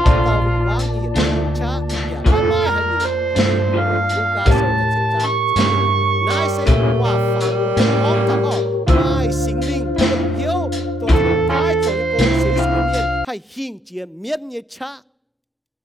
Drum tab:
HH |x-xx-xx-xx-x|x-xx-xx-xx-x|x-xx-xx-xx-x|
SD |---o-o---o--|---o-----o--|---o-----o--|
BD |o-----o-----|o-----o-----|o-----o-----|